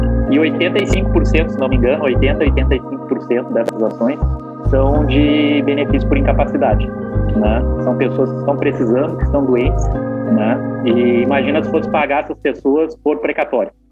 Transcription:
Already playing: A#1 A#2 C#3 A#3 C#4 G#4 A#4 C5 G5
0.26 A#2 A#3 C#4 G#4 D#5
0.88 G#1 G#2 C3 G#3 A#3 G4 C5
1.72 G#1
2.02 A#4
2.13 G1 D#4 C5
2.35 G4 D#5
2.46 C2 C3 A#3 D#4
4.22 C2
4.65 G#1
4.92 A#1 A#2 C#3 A#3 C#4 G#4 C5
5.25 A#2 A#3 C#4 G#4 D#5
5.87 G#1 G#2 C3 G#3 A#3 G4 C5
6.72 G#1
7.02 A#4
7.13 G1 D#4 C5
7.35 G4 D#5
7.43 C2 C3 A#3 D#4 G4 C5
7.77 C3 A#3 D#4 G4 C5
9.22 C2
9.52 G4 D#5
9.65 G#1 F5
9.83 A#4 G5
9.93 A#2 C#3 A#3 C#4 G#4 C5
10.25 A#2 A#3 C#4 G#4 D#5
10.87 G#2 C3 G#3 A#3 G4 C5

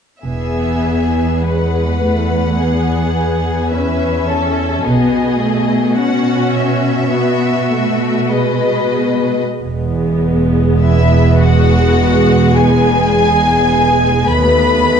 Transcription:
0.23 E1 E2 B3 G#4 E5
1.44 G#3 B4 F#5
2.03 A3
2.60 B3 G#4
3.15 G#4
3.72 C#4 B4 E5
4.30 A4
4.86 B1 B2 B3 G#4 D#5
5.41 A3
5.95 C#4 F#4 F#5
6.50 E5
7.09 B3 F#4
7.71 A3
8.30 G#3 B4 D#5
9.63 E1 E2 G#3 B3
10.81 E4 E5
11.41 F#4 F#5
12.57 G#4 G#5
14.29 D#2 A3 B3 B4 B5

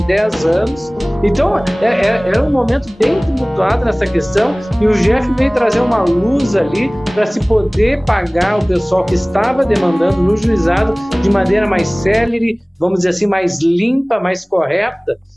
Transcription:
Already playing: D#3 F3 A#3 C#4 F4
0.17 F3, closed hi-hat
0.30 C#2 A#3 B3 D#4 F4, snare, closed hi-hat
0.36 D#3
0.52 closed hi-hat
0.67 G1, closed hi-hat
0.96 F#1 G#3 A#3, closed hi-hat
1.01 C#3 D#4 F4
1.35 F#3, closed hi-hat
1.55 F1
1.67 snare, closed hi-hat
2.02 F1, closed hi-hat
2.34 C#2, kick, closed hi-hat
2.68 kick, closed hi-hat
2.87 closed hi-hat
3.00 C2 G3 B3 D4 E5, snare, closed hi-hat
3.22 kick, closed hi-hat
3.37 C2 D#3, closed hi-hat
3.65 F#3 A#4
3.69 B1 C#4 D#4, kick, closed hi-hat
4.04 F#3, closed hi-hat
4.24 A#1
4.37 snare, closed hi-hat
4.71 A#1 A#3, kick, closed hi-hat
5.03 F#1 B3, kick, closed hi-hat
5.38 G#3, kick, closed hi-hat
5.57 closed hi-hat
5.71 B1 F#3 B3 C#4 D#4, snare, closed hi-hat
5.91 closed hi-hat
6.07 B1 F#3, closed hi-hat
6.36 G#3 B3, closed hi-hat
6.41 A#1 D3 D4 F4
6.75 closed hi-hat
6.94 G#1
7.06 snare, closed hi-hat
7.41 G#1, kick, closed hi-hat
7.73 F1, kick, closed hi-hat
8.07 A#1, kick, closed hi-hat
8.26 closed hi-hat
8.41 A#2, snare, closed hi-hat
8.61 kick, closed hi-hat
8.75 A#1 D#3, closed hi-hat
8.97 F3
9.05 F#3 A#3, kick, closed hi-hat, shaker
9.09 D#2 F#3 C#4 F4
9.29 shaker
9.42 closed hi-hat, high conga, shaker
9.61 C#2 A#3, shaker
9.76 C#4, snare, closed hi-hat, shaker
9.96 shaker
10.10 C#2, kick, closed hi-hat, low conga, shaker
10.29 shaker
10.42 A#1, kick, closed hi-hat, high conga, shaker
10.47 C#4
10.64 high conga, shaker
10.77 kick, closed hi-hat, shaker
10.96 closed hi-hat, high conga, shaker
11.09 C#2 B3 D#4 F4 A#4, snare, closed hi-hat, shaker
11.14 B3
11.30 closed hi-hat, shaker
11.45 G1, closed hi-hat, low conga, shaker
11.65 G#3, shaker
11.75 F#1 G#3 A#3, closed hi-hat, shaker
11.79 F3 D#4 F4
11.99 shaker
12.12 closed hi-hat, high conga, shaker

